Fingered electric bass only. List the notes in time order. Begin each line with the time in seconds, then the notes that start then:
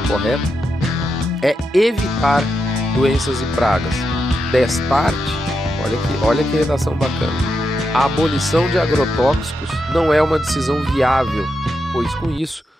0.05 D2
0.44 E1
0.82 E1
1.98 A1
3.14 E1
3.92 B1
4.31 E1
5.08 G1
6.24 D2
6.62 E1
7.01 E1
7.40 A1
8.18 G1
8.56 A#1
8.95 A1
9.33 E1
9.73 E1
10.11 E1
10.49 E2
10.88 E1
11.27 C#2
11.66 E2
12.04 G#1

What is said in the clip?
correto, é evitar doenças e pragas. Destarte, olha que, olha que redação bacana. A abolição de agrotóxicos não é uma decisão viável, pois com isso